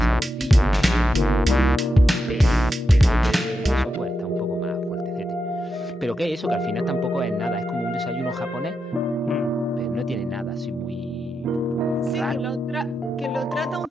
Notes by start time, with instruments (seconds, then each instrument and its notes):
Already playing: fm bass A#1, tine electric piano C3 A#3 D#4 F4 D5
0.22 closed hi-hat
0.41 fm bass G1, closed hi-hat
0.51 fm bass G1, kick, closed hi-hat
0.73 snare
0.83 fm bass A#1, snare, closed hi-hat
1.13 fm bass G1, tine electric piano C3 A#3 D#4 F4, closed hi-hat
1.17 tine electric piano A#4
1.47 fm bass C2, tine electric piano C3 A#3 D#4 F4, closed hi-hat
1.51 tine electric piano D5
1.79 closed hi-hat
1.97 kick
2.09 snare, closed hi-hat
2.29 fm bass A#1
2.40 fm bass A#1, kick, open hi-hat
2.72 closed hi-hat
2.89 kick, closed hi-hat
3.01 fm bass A#1, kick, closed hi-hat
3.23 snare
3.33 tine electric piano A4 F5, snare, closed hi-hat
3.64 fm bass C2, tine electric piano G4 D#5, closed hi-hat
3.84 tine electric piano F4 D5
3.95 tine electric piano F3 F4 G4 G#4 A#4, violin section F5
3.99 tine electric piano D#5
4.28 tine electric piano F3 F4 G4 G#4 A#4, violin section D#5
4.32 tine electric piano D#5
4.90 violin section F5
5.22 violin section F5
5.72 violin section D#5
6.43 tine electric piano F3 F4 G4 G#4 A#4, violin section F5
6.47 tine electric piano D#5
6.78 tine electric piano F3 F4 G4 G#4 A#4, violin section D#5
6.82 tine electric piano D#5
7.40 violin section F5
7.72 violin section F5
8.22 violin section D#5
8.33 violin section C5
8.92 tine electric piano C3 A#3 D#4 F4
8.96 tine electric piano D5
9.26 tine electric piano C3 A#3 D#4 F4
9.31 tine electric piano D5
11.44 tine electric piano C3 A#3 D#4 F4
11.48 tine electric piano A#4
11.77 tine electric piano C3 A#3 D#4 F4
11.81 tine electric piano D#5
13.02 tine electric piano A4 F5
13.24 tine electric piano C5 A5
13.35 tine electric piano D5 A#5
13.51 tine electric piano D#5 C6